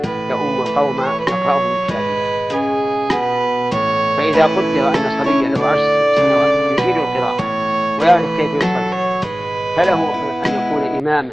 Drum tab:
HH |x-x-x-|x-x-x-|x-x-x-|x-x-x-|
SD |----r-|----r-|----r-|----r-|
BD |o-----|o-----|o-----|o-----|

HH |x-x-x-|x-x-x-|
SD |----r-|----r-|
BD |o-----|o-----|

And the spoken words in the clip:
يؤم القوم أقرأهم لكتاب الله. فإذا قدر أن صبيا له عشر سنوات يجيد القراءة ويعرف كيف يصلي. فله أن يكون إماما